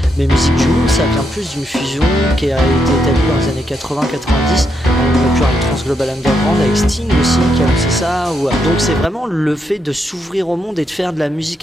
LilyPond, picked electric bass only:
\new Staff \with { instrumentName = "Picked electric bass" } { \clef bass \time 4/4 \key e \mixolydian \tempo 4 = 106 r8 e,,4 a,,8 r4. d,8 | r8 e,,4 a,,8 r4. d,8 | r8 e,,4 a,,8 r4 gis,,4 | r8 e,,4 a,,8 r4 gis,,4 | }